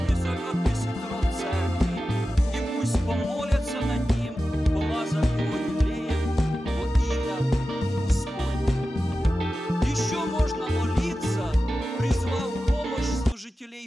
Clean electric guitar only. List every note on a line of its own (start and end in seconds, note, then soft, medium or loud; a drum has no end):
0.00 0.10 D5 medium
0.09 muted clean electric guitar stroke soft
0.25 0.36 D#4 medium
0.25 0.37 G4 medium
0.25 0.38 C5 medium
0.38 0.55 D#4 medium
0.38 0.52 G4 medium
0.38 0.51 A4 medium
0.52 muted clean electric guitar stroke soft
0.65 muted clean electric guitar stroke soft
0.82 muted clean electric guitar stroke soft
1.10 muted clean electric guitar stroke soft
1.22 muted clean electric guitar stroke soft
1.39 1.50 D#4 medium
1.39 1.51 G4 medium
1.39 1.51 A4 medium
1.51 1.72 D#4 medium
1.51 1.67 G4 medium
1.51 1.66 A4 medium
1.68 muted clean electric guitar stroke soft
1.80 muted clean electric guitar stroke medium
1.97 2.08 D#4 medium
1.97 2.08 G4 medium
1.97 2.09 A4 medium
2.09 2.30 D#4 medium
2.09 2.24 G4 medium
2.09 2.24 A4 loud
2.25 muted clean electric guitar stroke soft
2.38 muted clean electric guitar stroke soft
2.54 2.66 C4 medium
2.54 2.66 D4 medium
2.54 2.66 A4 medium
2.67 2.84 C4 medium
2.67 2.83 D4 medium
2.67 2.82 A4 medium
2.83 muted clean electric guitar stroke soft
2.95 muted clean electric guitar stroke medium
3.11 3.22 C4 medium
3.11 3.22 D4 medium
3.11 3.22 A4 medium
3.23 muted clean electric guitar stroke soft
3.39 muted clean electric guitar stroke medium
3.52 muted clean electric guitar stroke soft
3.68 3.79 C4 medium
3.68 3.79 D4 medium
3.68 3.80 A4 medium
3.80 4.01 C4 medium
3.80 3.96 D4 medium
3.80 3.96 A4 loud
3.97 muted clean electric guitar stroke soft
4.09 muted clean electric guitar stroke medium
4.25 muted clean electric guitar stroke medium
4.53 muted clean electric guitar stroke soft
4.66 muted clean electric guitar stroke soft
4.81 4.93 D4 medium
4.81 4.93 G4 medium
4.81 4.94 A#4 medium
4.94 5.12 D4 medium
4.94 5.09 G4 medium
4.94 5.08 A#4 medium
5.09 muted clean electric guitar stroke medium
5.23 muted clean electric guitar stroke medium
5.39 5.50 D4 medium
5.39 5.51 G4 medium
5.39 5.51 A#4 medium
5.51 5.69 D4 medium
5.51 5.67 G4 medium
5.51 5.67 A#4 medium
5.68 muted clean electric guitar stroke medium
5.80 muted clean electric guitar stroke soft
5.97 muted clean electric guitar stroke soft
6.09 6.30 D4 medium
6.09 6.25 G4 loud
6.09 6.24 A#4 loud
6.25 muted clean electric guitar stroke soft
6.55 muted clean electric guitar stroke soft
6.66 6.87 D#4 medium
6.66 6.83 A#4 medium
6.66 6.82 D5 medium
6.83 muted clean electric guitar stroke soft
6.94 muted clean electric guitar stroke soft
7.10 7.23 D#4 medium
7.10 7.24 A#4 medium
7.10 7.24 D5 loud
7.24 7.41 D#4 medium
7.24 7.40 A#4 medium
7.24 7.39 D5 medium
7.40 muted clean electric guitar stroke soft
7.53 muted clean electric guitar stroke soft
7.69 7.81 D#4 medium
7.69 7.81 A#4 medium
7.69 7.81 D5 medium
7.82 muted clean electric guitar stroke soft
7.98 muted clean electric guitar stroke soft
8.10 muted clean electric guitar stroke soft
8.27 8.38 D#4 medium
8.27 8.38 A#4 medium
8.27 8.39 D5 medium
8.39 8.60 D#4 medium
8.39 8.55 A#4 medium
8.39 8.54 D5 loud
8.55 muted clean electric guitar stroke soft
8.68 muted clean electric guitar stroke soft
8.84 muted clean electric guitar stroke soft
9.12 muted clean electric guitar stroke soft
9.25 muted clean electric guitar stroke soft
9.40 9.52 D#4 medium
9.40 9.53 G4 medium
9.40 9.53 A4 medium
9.53 9.70 D#4 medium
9.53 9.69 G4 medium
9.53 9.68 A4 medium
9.69 muted clean electric guitar stroke medium
9.82 muted clean electric guitar stroke soft
9.98 10.10 D#4 medium
9.98 10.11 G4 medium
9.98 10.11 A4 medium
10.11 10.28 D#4 medium
10.11 10.27 G4 medium
10.11 10.25 A4 medium
10.27 muted clean electric guitar stroke soft
10.39 muted clean electric guitar stroke soft
10.55 muted clean electric guitar stroke medium
10.67 10.89 D#4 medium
10.67 10.82 G4 medium
10.67 10.81 A4 medium
10.83 muted clean electric guitar stroke medium
11.12 muted clean electric guitar stroke medium
11.23 11.45 D#4 medium
11.23 11.40 G4 medium
11.23 11.39 A4 loud
11.40 muted clean electric guitar stroke soft
11.53 muted clean electric guitar stroke soft
11.68 11.80 C4 medium
11.68 11.81 D4 medium
11.68 11.82 A4 medium
11.81 11.99 C4 medium
11.81 11.98 D4 medium
11.81 11.97 A4 medium
11.98 muted clean electric guitar stroke soft
12.11 muted clean electric guitar stroke soft
12.27 12.39 C4 medium
12.27 12.40 D4 medium
12.27 12.40 A4 medium
12.40 muted clean electric guitar stroke soft
12.56 muted clean electric guitar stroke medium
12.69 muted clean electric guitar stroke soft
12.84 12.95 C4 medium
12.84 12.96 D4 medium
12.84 12.97 A4 medium
12.96 13.18 C4 medium
12.96 13.14 D4 medium
12.96 13.13 A4 medium
13.14 muted clean electric guitar stroke soft
13.27 muted clean electric guitar stroke soft